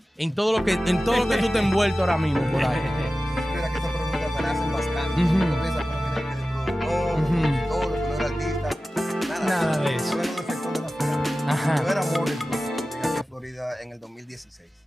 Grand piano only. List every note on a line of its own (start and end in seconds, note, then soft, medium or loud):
0.57 2.32 F3 medium
0.57 2.33 A3 medium
0.57 2.33 E4 medium
0.57 2.34 G4 medium
2.35 4.36 D3 medium
2.35 4.36 A#3 medium
2.35 4.37 C4 medium
2.35 4.37 A4 medium
4.39 6.65 E3 medium
4.39 6.65 A#3 medium
4.39 6.66 D4 medium
4.39 6.66 A4 medium
6.67 8.68 G3 medium
6.67 8.69 A#3 medium
6.67 8.69 F4 medium
6.67 8.69 A4 medium
8.96 9.57 F3 medium
8.96 9.58 A3 medium
8.96 9.58 G4 medium
8.96 9.58 E5 medium
9.60 10.08 F3 medium
9.60 10.09 A3 medium
9.60 10.09 G4 loud
9.60 10.09 E5 medium
10.11 10.21 F3 medium
10.11 10.21 A3 medium
10.11 10.21 E4 medium
10.11 10.22 G4 loud
11.00 11.61 D3 medium
11.00 11.61 A#3 medium
11.00 11.62 C4 medium
11.00 11.62 A4 loud
11.64 12.51 D3 medium
11.64 12.52 A#3 medium
11.64 12.52 C4 medium
11.64 12.52 A4 medium
13.03 13.21 E3 medium
13.03 13.21 A#3 medium
13.03 13.21 D4 medium
13.03 13.21 A5 loud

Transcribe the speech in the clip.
En todo lo que, en todo lo que tú te has envuelto ahora mismo por ahí. Si supiera que esa pregunta me la hacen bastante. Todo el mundo piensa que uno viene de, que de productor, Ujú. o compositor, que uno era artista. Nada, Nada de de eso. Yo vengo del sector de la finanza. Ajá. Yo era mortgage broker cuando llegué aquí a Florida en el 2016.